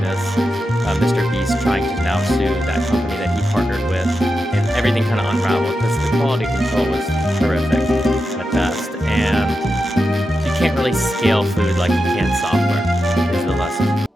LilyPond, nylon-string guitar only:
\new Staff \with { instrumentName = "Nylon-string guitar" } { \time 4/4 \key c \minor \tempo 4 = 188 r4 <bes d' g'>8 r4. <bes d' g'>8 r8 | r4 <c' ees' g'>8 r4. <c' ees' g'>8 r8 | r4 <d' f' aes'>8 r4. <d' f' aes'>8 r8 | r4 <c' f' aes'>8 r4. <c' f' aes'>8 r8 |
r4 <bes d' g'>8 r4. <bes d' g'>8 r8 | r4 <c' ees' g'>8 r4. <c' ees' g'>8 r8 | <c' ees' g'>8 <c' ees' g'>8 <c' ees' g'>8 r4 <c' ees' g'>8 r4 | r4 <bes ees' g'>8 <bes ees' g'>8 r4 <bes ees' g'>8 r8 |
r4 <bes ees' g'>8 <bes ees' g'>8 r4 <bes ees' g'>8 r8 | r4 <c' f' aes'>8 <c' f' aes'>8 r4 <c' f' aes'>8 r8 | r4 <c' f' aes'>8 <c' f' aes'>8 r4 <c' f' aes'>8 r8 | }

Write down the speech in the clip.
this uh, Mr. Beast trying to now sue that company that he partnered with, and everything kind of unraveled because the quality control was horrific at best, right. and so you can't really scale food like you can software. Is the lesson.